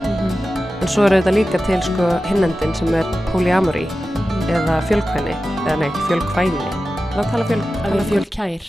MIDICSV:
0, 0, Header, 1, 5, 480
1, 0, Start_track
1, 0, Tempo, 256520
1, 86, Time_signature, 4, 2, 24, 8
1, 15413, End_track
2, 0, Start_track
2, 0, Title_t, "Mandolin"
2, 0, Program_c, 0, 25
2, 81, Note_on_c, 0, 76, 92
2, 776, Note_off_c, 0, 76, 0
2, 826, Note_on_c, 0, 78, 96
2, 1032, Note_off_c, 0, 78, 0
2, 1039, Note_on_c, 0, 79, 96
2, 1300, Note_off_c, 0, 79, 0
2, 1301, Note_on_c, 0, 71, 61
2, 1518, Note_off_c, 0, 71, 0
2, 1522, Note_on_c, 0, 76, 84
2, 1772, Note_off_c, 0, 76, 0
2, 1780, Note_on_c, 0, 81, 98
2, 1992, Note_off_c, 0, 81, 0
2, 1999, Note_on_c, 0, 78, 81
2, 2261, Note_off_c, 0, 78, 0
2, 2269, Note_on_c, 0, 76, 90
2, 2483, Note_off_c, 0, 76, 0
2, 2483, Note_on_c, 0, 74, 77
2, 2744, Note_off_c, 0, 74, 0
2, 2752, Note_on_c, 0, 73, 84
2, 2957, Note_off_c, 0, 73, 0
2, 2965, Note_on_c, 0, 74, 78
2, 3225, Note_off_c, 0, 74, 0
2, 3233, Note_on_c, 0, 78, 102
2, 3440, Note_off_c, 0, 78, 0
2, 3447, Note_on_c, 0, 76, 84
2, 3706, Note_off_c, 0, 76, 0
2, 3715, Note_on_c, 0, 79, 89
2, 3926, Note_off_c, 0, 79, 0
2, 3933, Note_on_c, 0, 78, 90
2, 4187, Note_off_c, 0, 78, 0
2, 4194, Note_on_c, 0, 76, 91
2, 4407, Note_off_c, 0, 76, 0
2, 4413, Note_on_c, 0, 74, 76
2, 4670, Note_off_c, 0, 74, 0
2, 4678, Note_on_c, 0, 73, 86
2, 4889, Note_off_c, 0, 73, 0
2, 4896, Note_on_c, 0, 74, 97
2, 5152, Note_off_c, 0, 74, 0
2, 5157, Note_on_c, 0, 66, 65
2, 5367, Note_on_c, 0, 69, 82
2, 5369, Note_off_c, 0, 66, 0
2, 5623, Note_off_c, 0, 69, 0
2, 5631, Note_on_c, 0, 74, 92
2, 5843, Note_off_c, 0, 74, 0
2, 5850, Note_on_c, 0, 73, 90
2, 7218, Note_off_c, 0, 73, 0
2, 7773, Note_on_c, 0, 73, 86
2, 8026, Note_off_c, 0, 73, 0
2, 8033, Note_on_c, 0, 74, 92
2, 8246, Note_off_c, 0, 74, 0
2, 8252, Note_on_c, 0, 76, 81
2, 8502, Note_off_c, 0, 76, 0
2, 8509, Note_on_c, 0, 77, 102
2, 8723, Note_off_c, 0, 77, 0
2, 8735, Note_on_c, 0, 76, 77
2, 8985, Note_off_c, 0, 76, 0
2, 8992, Note_on_c, 0, 79, 83
2, 9201, Note_off_c, 0, 79, 0
2, 9209, Note_on_c, 0, 81, 108
2, 9466, Note_off_c, 0, 81, 0
2, 9480, Note_on_c, 0, 78, 93
2, 9686, Note_off_c, 0, 78, 0
2, 9694, Note_on_c, 0, 79, 96
2, 9947, Note_off_c, 0, 79, 0
2, 9955, Note_on_c, 0, 81, 98
2, 10160, Note_off_c, 0, 81, 0
2, 10168, Note_on_c, 0, 83, 86
2, 10424, Note_off_c, 0, 83, 0
2, 10433, Note_on_c, 0, 85, 109
2, 10644, Note_off_c, 0, 85, 0
2, 10653, Note_on_c, 0, 83, 90
2, 10902, Note_off_c, 0, 83, 0
2, 10909, Note_on_c, 0, 85, 88
2, 11117, Note_off_c, 0, 85, 0
2, 11125, Note_on_c, 0, 86, 102
2, 11382, Note_off_c, 0, 86, 0
2, 11393, Note_on_c, 0, 87, 113
2, 11603, Note_off_c, 0, 87, 0
2, 11611, Note_on_c, 0, 86, 92
2, 11854, Note_off_c, 0, 86, 0
2, 11862, Note_on_c, 0, 85, 112
2, 12077, Note_off_c, 0, 85, 0
2, 12087, Note_on_c, 0, 83, 91
2, 12339, Note_off_c, 0, 83, 0
2, 12347, Note_on_c, 0, 81, 102
2, 12559, Note_off_c, 0, 81, 0
2, 12568, Note_on_c, 0, 83, 108
2, 12816, Note_off_c, 0, 83, 0
2, 12824, Note_on_c, 0, 81, 93
2, 13037, Note_off_c, 0, 81, 0
2, 13049, Note_on_c, 0, 79, 95
2, 13303, Note_off_c, 0, 79, 0
2, 13312, Note_on_c, 0, 78, 87
2, 13521, Note_off_c, 0, 78, 0
2, 13528, Note_on_c, 0, 76, 87
2, 13782, Note_off_c, 0, 76, 0
2, 13796, Note_on_c, 0, 74, 91
2, 14000, Note_off_c, 0, 74, 0
2, 14007, Note_on_c, 0, 73, 82
2, 14244, Note_off_c, 0, 73, 0
2, 14266, Note_on_c, 0, 73, 85
2, 14713, Note_off_c, 0, 73, 0
2, 15413, End_track
3, 0, Start_track
3, 0, Title_t, "Five-string banjo"
3, 0, Program_c, 1, 105
3, 0, Note_on_c, 1, 57, 63
3, 0, Note_on_c, 1, 64, 60
3, 0, Note_on_c, 1, 69, 52
3, 75, Note_on_c, 1, 61, 68
3, 336, Note_off_c, 1, 64, 0
3, 343, Note_on_c, 1, 64, 60
3, 554, Note_off_c, 1, 57, 0
3, 562, Note_on_c, 1, 57, 53
3, 773, Note_off_c, 1, 61, 0
3, 824, Note_on_c, 1, 61, 62
3, 1032, Note_off_c, 1, 69, 0
3, 1039, Note_on_c, 1, 69, 69
3, 1280, Note_off_c, 1, 61, 0
3, 1303, Note_on_c, 1, 61, 60
3, 1514, Note_off_c, 1, 69, 0
3, 1521, Note_on_c, 1, 69, 58
3, 1760, Note_off_c, 1, 61, 0
3, 1783, Note_on_c, 1, 61, 68
3, 1993, Note_off_c, 1, 61, 0
3, 2000, Note_on_c, 1, 62, 69
3, 2056, Note_off_c, 1, 64, 0
3, 2266, Note_on_c, 1, 64, 63
3, 2474, Note_off_c, 1, 57, 0
3, 2481, Note_on_c, 1, 57, 52
3, 2698, Note_off_c, 1, 62, 0
3, 2744, Note_on_c, 1, 62, 60
3, 2954, Note_off_c, 1, 69, 0
3, 2961, Note_on_c, 1, 69, 67
3, 3199, Note_off_c, 1, 62, 0
3, 3221, Note_on_c, 1, 62, 60
3, 3277, Note_off_c, 1, 64, 0
3, 3440, Note_off_c, 1, 69, 0
3, 3447, Note_on_c, 1, 69, 57
3, 3682, Note_off_c, 1, 62, 0
3, 3705, Note_on_c, 1, 62, 61
3, 3920, Note_off_c, 1, 57, 0
3, 3927, Note_on_c, 1, 57, 78
3, 4182, Note_off_c, 1, 69, 0
3, 4189, Note_on_c, 1, 69, 68
3, 4366, Note_off_c, 1, 62, 0
3, 4397, Note_off_c, 1, 57, 0
3, 4404, Note_on_c, 1, 57, 54
3, 4671, Note_on_c, 1, 64, 58
3, 4884, Note_off_c, 1, 69, 0
3, 4892, Note_on_c, 1, 69, 65
3, 5149, Note_off_c, 1, 57, 0
3, 5156, Note_on_c, 1, 57, 59
3, 5367, Note_off_c, 1, 64, 0
3, 5375, Note_on_c, 1, 64, 63
3, 5631, Note_off_c, 1, 69, 0
3, 5639, Note_on_c, 1, 69, 63
3, 5856, Note_on_c, 1, 61, 66
3, 6113, Note_off_c, 1, 64, 0
3, 6121, Note_on_c, 1, 64, 61
3, 6329, Note_off_c, 1, 57, 0
3, 6336, Note_on_c, 1, 57, 50
3, 6546, Note_off_c, 1, 61, 0
3, 6593, Note_on_c, 1, 61, 60
3, 6774, Note_off_c, 1, 64, 0
3, 6808, Note_off_c, 1, 69, 0
3, 6816, Note_on_c, 1, 69, 68
3, 7026, Note_off_c, 1, 57, 0
3, 7051, Note_off_c, 1, 61, 0
3, 7074, Note_on_c, 1, 61, 62
3, 7270, Note_off_c, 1, 69, 0
3, 7292, Note_on_c, 1, 69, 55
3, 7530, Note_off_c, 1, 61, 0
3, 7553, Note_on_c, 1, 61, 57
3, 7778, Note_on_c, 1, 57, 81
3, 7984, Note_off_c, 1, 69, 0
3, 8047, Note_on_c, 1, 69, 64
3, 8209, Note_off_c, 1, 61, 0
3, 8255, Note_on_c, 1, 64, 56
3, 8466, Note_off_c, 1, 57, 0
3, 8493, Note_off_c, 1, 69, 0
3, 8516, Note_on_c, 1, 69, 60
3, 8729, Note_on_c, 1, 57, 67
3, 8944, Note_off_c, 1, 64, 0
3, 8996, Note_on_c, 1, 64, 61
3, 9169, Note_off_c, 1, 69, 0
3, 9213, Note_on_c, 1, 69, 64
3, 9421, Note_off_c, 1, 57, 0
3, 9479, Note_on_c, 1, 61, 60
3, 9649, Note_off_c, 1, 64, 0
3, 9691, Note_on_c, 1, 59, 81
3, 9693, Note_off_c, 1, 69, 0
3, 9694, Note_off_c, 1, 61, 0
3, 9953, Note_on_c, 1, 62, 62
3, 10161, Note_off_c, 1, 59, 0
3, 10169, Note_on_c, 1, 59, 60
3, 10426, Note_on_c, 1, 67, 63
3, 10607, Note_off_c, 1, 62, 0
3, 10638, Note_off_c, 1, 59, 0
3, 10646, Note_on_c, 1, 59, 70
3, 10909, Note_on_c, 1, 69, 60
3, 11083, Note_off_c, 1, 67, 0
3, 11129, Note_on_c, 1, 67, 64
3, 11389, Note_off_c, 1, 59, 0
3, 11397, Note_on_c, 1, 59, 62
3, 11563, Note_off_c, 1, 69, 0
3, 11609, Note_on_c, 1, 62, 67
3, 11819, Note_off_c, 1, 67, 0
3, 11875, Note_on_c, 1, 67, 64
3, 12082, Note_off_c, 1, 59, 0
3, 12089, Note_on_c, 1, 59, 51
3, 12298, Note_off_c, 1, 62, 0
3, 12350, Note_on_c, 1, 62, 60
3, 12526, Note_off_c, 1, 67, 0
3, 12574, Note_on_c, 1, 69, 67
3, 12807, Note_off_c, 1, 62, 0
3, 12830, Note_on_c, 1, 62, 58
3, 13026, Note_off_c, 1, 69, 0
3, 13048, Note_on_c, 1, 69, 63
3, 13104, Note_off_c, 1, 59, 0
3, 13287, Note_off_c, 1, 62, 0
3, 13310, Note_on_c, 1, 62, 60
3, 13523, Note_on_c, 1, 57, 77
3, 13527, Note_off_c, 1, 62, 0
3, 13527, Note_off_c, 1, 69, 0
3, 13793, Note_on_c, 1, 69, 59
3, 14003, Note_on_c, 1, 64, 50
3, 14259, Note_off_c, 1, 69, 0
3, 14267, Note_on_c, 1, 69, 61
3, 14481, Note_off_c, 1, 57, 0
3, 14488, Note_on_c, 1, 57, 72
3, 14744, Note_off_c, 1, 64, 0
3, 14751, Note_on_c, 1, 64, 58
3, 14961, Note_off_c, 1, 69, 0
3, 14968, Note_on_c, 1, 69, 57
3, 15226, Note_on_c, 1, 61, 61
3, 15413, Note_off_c, 1, 57, 0
3, 15413, Note_off_c, 1, 61, 0
3, 15413, Note_off_c, 1, 64, 0
3, 15413, Note_off_c, 1, 69, 0
3, 15413, End_track
4, 0, Start_track
4, 0, Title_t, "Steel-string acoustic guitar"
4, 0, Program_c, 2, 25
4, 80, Note_on_c, 2, 45, 91
4, 547, Note_on_c, 2, 52, 88
4, 566, Note_on_c, 2, 59, 83
4, 578, Note_on_c, 2, 61, 104
4, 588, Note_on_c, 2, 64, 90
4, 793, Note_off_c, 2, 64, 0
4, 810, Note_off_c, 2, 52, 0
4, 815, Note_on_c, 2, 64, 59
4, 820, Note_off_c, 2, 59, 0
4, 826, Note_off_c, 2, 61, 0
4, 857, Note_on_c, 2, 61, 47
4, 1003, Note_off_c, 2, 45, 0
4, 1032, Note_off_c, 2, 64, 0
4, 1041, Note_on_c, 2, 40, 86
4, 1053, Note_off_c, 2, 61, 0
4, 1522, Note_on_c, 2, 52, 82
4, 1541, Note_on_c, 2, 59, 90
4, 1550, Note_on_c, 2, 61, 84
4, 1562, Note_on_c, 2, 64, 98
4, 1759, Note_off_c, 2, 64, 0
4, 1780, Note_off_c, 2, 52, 0
4, 1782, Note_on_c, 2, 64, 67
4, 1789, Note_off_c, 2, 59, 0
4, 1793, Note_off_c, 2, 61, 0
4, 1819, Note_on_c, 2, 61, 51
4, 1964, Note_off_c, 2, 40, 0
4, 1997, Note_off_c, 2, 64, 0
4, 2008, Note_on_c, 2, 50, 97
4, 2016, Note_off_c, 2, 61, 0
4, 2477, Note_on_c, 2, 54, 94
4, 2491, Note_on_c, 2, 57, 90
4, 2503, Note_on_c, 2, 64, 92
4, 2518, Note_on_c, 2, 66, 99
4, 2726, Note_off_c, 2, 66, 0
4, 2738, Note_off_c, 2, 54, 0
4, 2745, Note_off_c, 2, 57, 0
4, 2749, Note_on_c, 2, 66, 57
4, 2751, Note_off_c, 2, 64, 0
4, 2789, Note_on_c, 2, 64, 45
4, 2929, Note_off_c, 2, 50, 0
4, 2962, Note_off_c, 2, 66, 0
4, 2973, Note_on_c, 2, 45, 92
4, 2982, Note_off_c, 2, 64, 0
4, 3442, Note_on_c, 2, 54, 77
4, 3459, Note_on_c, 2, 57, 93
4, 3469, Note_on_c, 2, 64, 87
4, 3482, Note_on_c, 2, 66, 89
4, 3686, Note_off_c, 2, 66, 0
4, 3701, Note_off_c, 2, 54, 0
4, 3708, Note_on_c, 2, 66, 61
4, 3710, Note_off_c, 2, 57, 0
4, 3715, Note_off_c, 2, 64, 0
4, 3748, Note_on_c, 2, 64, 52
4, 3892, Note_off_c, 2, 45, 0
4, 3922, Note_off_c, 2, 66, 0
4, 3935, Note_on_c, 2, 50, 88
4, 3942, Note_off_c, 2, 64, 0
4, 4406, Note_on_c, 2, 54, 83
4, 4424, Note_on_c, 2, 57, 89
4, 4436, Note_on_c, 2, 64, 89
4, 4446, Note_on_c, 2, 66, 98
4, 4638, Note_off_c, 2, 66, 0
4, 4661, Note_on_c, 2, 66, 53
4, 4664, Note_off_c, 2, 54, 0
4, 4673, Note_off_c, 2, 57, 0
4, 4679, Note_off_c, 2, 64, 0
4, 4704, Note_on_c, 2, 64, 43
4, 4853, Note_off_c, 2, 50, 0
4, 4879, Note_off_c, 2, 66, 0
4, 4898, Note_on_c, 2, 45, 99
4, 4900, Note_off_c, 2, 64, 0
4, 5362, Note_on_c, 2, 54, 84
4, 5380, Note_on_c, 2, 57, 85
4, 5393, Note_on_c, 2, 64, 88
4, 5407, Note_on_c, 2, 66, 85
4, 5608, Note_off_c, 2, 66, 0
4, 5622, Note_off_c, 2, 54, 0
4, 5630, Note_off_c, 2, 57, 0
4, 5630, Note_on_c, 2, 66, 62
4, 5637, Note_off_c, 2, 64, 0
4, 5671, Note_on_c, 2, 64, 50
4, 5814, Note_off_c, 2, 45, 0
4, 5843, Note_off_c, 2, 66, 0
4, 5855, Note_on_c, 2, 45, 98
4, 5864, Note_off_c, 2, 64, 0
4, 6317, Note_on_c, 2, 52, 85
4, 6333, Note_on_c, 2, 59, 80
4, 6347, Note_on_c, 2, 61, 88
4, 6359, Note_on_c, 2, 64, 102
4, 6772, Note_off_c, 2, 45, 0
4, 6785, Note_off_c, 2, 52, 0
4, 6793, Note_off_c, 2, 59, 0
4, 6800, Note_off_c, 2, 61, 0
4, 6806, Note_off_c, 2, 64, 0
4, 6810, Note_on_c, 2, 40, 98
4, 7281, Note_on_c, 2, 52, 87
4, 7298, Note_on_c, 2, 59, 95
4, 7310, Note_on_c, 2, 61, 98
4, 7323, Note_on_c, 2, 64, 81
4, 7521, Note_off_c, 2, 64, 0
4, 7541, Note_off_c, 2, 52, 0
4, 7543, Note_on_c, 2, 64, 68
4, 7549, Note_off_c, 2, 59, 0
4, 7555, Note_off_c, 2, 61, 0
4, 7582, Note_on_c, 2, 61, 51
4, 7729, Note_off_c, 2, 40, 0
4, 7759, Note_off_c, 2, 64, 0
4, 7775, Note_on_c, 2, 45, 91
4, 7779, Note_off_c, 2, 61, 0
4, 8243, Note_on_c, 2, 52, 88
4, 8259, Note_on_c, 2, 59, 83
4, 8270, Note_on_c, 2, 61, 89
4, 8283, Note_on_c, 2, 64, 92
4, 8475, Note_off_c, 2, 64, 0
4, 8497, Note_on_c, 2, 64, 62
4, 8501, Note_off_c, 2, 52, 0
4, 8509, Note_off_c, 2, 59, 0
4, 8514, Note_off_c, 2, 61, 0
4, 8541, Note_on_c, 2, 61, 46
4, 8691, Note_off_c, 2, 45, 0
4, 8715, Note_off_c, 2, 64, 0
4, 8736, Note_on_c, 2, 47, 95
4, 8737, Note_off_c, 2, 61, 0
4, 9193, Note_off_c, 2, 47, 0
4, 9210, Note_on_c, 2, 45, 79
4, 9669, Note_off_c, 2, 45, 0
4, 9696, Note_on_c, 2, 43, 98
4, 10167, Note_on_c, 2, 50, 77
4, 10181, Note_on_c, 2, 55, 79
4, 10196, Note_on_c, 2, 59, 85
4, 10208, Note_on_c, 2, 67, 91
4, 10410, Note_off_c, 2, 67, 0
4, 10421, Note_off_c, 2, 50, 0
4, 10428, Note_off_c, 2, 55, 0
4, 10433, Note_on_c, 2, 67, 58
4, 10436, Note_off_c, 2, 59, 0
4, 10476, Note_on_c, 2, 59, 47
4, 10609, Note_off_c, 2, 43, 0
4, 10642, Note_off_c, 2, 67, 0
4, 10651, Note_on_c, 2, 50, 95
4, 10663, Note_off_c, 2, 59, 0
4, 11096, Note_off_c, 2, 50, 0
4, 11118, Note_on_c, 2, 50, 82
4, 11135, Note_on_c, 2, 55, 91
4, 11147, Note_on_c, 2, 59, 91
4, 11161, Note_on_c, 2, 67, 97
4, 11357, Note_off_c, 2, 67, 0
4, 11376, Note_off_c, 2, 50, 0
4, 11379, Note_on_c, 2, 67, 59
4, 11384, Note_off_c, 2, 55, 0
4, 11390, Note_off_c, 2, 59, 0
4, 11418, Note_on_c, 2, 59, 51
4, 11594, Note_off_c, 2, 67, 0
4, 11612, Note_on_c, 2, 43, 92
4, 11613, Note_off_c, 2, 59, 0
4, 12074, Note_on_c, 2, 50, 79
4, 12092, Note_on_c, 2, 55, 85
4, 12106, Note_on_c, 2, 59, 83
4, 12115, Note_on_c, 2, 67, 96
4, 12526, Note_off_c, 2, 43, 0
4, 12539, Note_off_c, 2, 50, 0
4, 12548, Note_off_c, 2, 55, 0
4, 12554, Note_off_c, 2, 59, 0
4, 12559, Note_off_c, 2, 67, 0
4, 12567, Note_on_c, 2, 42, 90
4, 13025, Note_off_c, 2, 42, 0
4, 13046, Note_on_c, 2, 43, 82
4, 13504, Note_off_c, 2, 43, 0
4, 13521, Note_on_c, 2, 45, 94
4, 13998, Note_on_c, 2, 52, 78
4, 14014, Note_on_c, 2, 59, 84
4, 14027, Note_on_c, 2, 61, 93
4, 14037, Note_on_c, 2, 64, 87
4, 14439, Note_off_c, 2, 45, 0
4, 14460, Note_off_c, 2, 52, 0
4, 14468, Note_off_c, 2, 59, 0
4, 14474, Note_off_c, 2, 61, 0
4, 14479, Note_off_c, 2, 64, 0
4, 14484, Note_on_c, 2, 40, 83
4, 14955, Note_on_c, 2, 52, 96
4, 14971, Note_on_c, 2, 59, 81
4, 14981, Note_on_c, 2, 61, 84
4, 14994, Note_on_c, 2, 64, 91
4, 15199, Note_off_c, 2, 64, 0
4, 15212, Note_off_c, 2, 52, 0
4, 15220, Note_off_c, 2, 59, 0
4, 15221, Note_on_c, 2, 64, 62
4, 15225, Note_off_c, 2, 61, 0
4, 15263, Note_on_c, 2, 61, 48
4, 15400, Note_off_c, 2, 40, 0
4, 15413, Note_off_c, 2, 61, 0
4, 15413, Note_off_c, 2, 64, 0
4, 15413, End_track
5, 0, Start_track
5, 0, Title_t, "Upright bass"
5, 0, Program_c, 3, 32
5, 73, Note_on_c, 3, 33, 93
5, 754, Note_off_c, 3, 33, 0
5, 1031, Note_on_c, 3, 35, 87
5, 1448, Note_off_c, 3, 35, 0
5, 1518, Note_on_c, 3, 37, 89
5, 1933, Note_off_c, 3, 37, 0
5, 2003, Note_on_c, 3, 38, 90
5, 2682, Note_off_c, 3, 38, 0
5, 2969, Note_on_c, 3, 33, 84
5, 3646, Note_off_c, 3, 33, 0
5, 3923, Note_on_c, 3, 38, 88
5, 4602, Note_off_c, 3, 38, 0
5, 4883, Note_on_c, 3, 33, 86
5, 5561, Note_off_c, 3, 33, 0
5, 5842, Note_on_c, 3, 33, 91
5, 6521, Note_off_c, 3, 33, 0
5, 6803, Note_on_c, 3, 28, 83
5, 7481, Note_off_c, 3, 28, 0
5, 7762, Note_on_c, 3, 33, 88
5, 8440, Note_off_c, 3, 33, 0
5, 8726, Note_on_c, 3, 35, 87
5, 9137, Note_off_c, 3, 35, 0
5, 9211, Note_on_c, 3, 33, 83
5, 9619, Note_off_c, 3, 33, 0
5, 9694, Note_on_c, 3, 31, 95
5, 10366, Note_off_c, 3, 31, 0
5, 10649, Note_on_c, 3, 38, 80
5, 11322, Note_off_c, 3, 38, 0
5, 11615, Note_on_c, 3, 31, 88
5, 12285, Note_off_c, 3, 31, 0
5, 12571, Note_on_c, 3, 37, 87
5, 12977, Note_off_c, 3, 37, 0
5, 13042, Note_on_c, 3, 35, 80
5, 13451, Note_off_c, 3, 35, 0
5, 13530, Note_on_c, 3, 33, 95
5, 14201, Note_off_c, 3, 33, 0
5, 14492, Note_on_c, 3, 28, 90
5, 15163, Note_off_c, 3, 28, 0
5, 15413, End_track
0, 0, End_of_file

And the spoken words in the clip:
-hmm. en svo eru þetta líka til sko hinnendin sem er polyamory Mm eða fjölkvæni eða Mhm. nei ekki fjölkvæni. Er það að tala fjöl að tala vera um fjöl- fjölkær.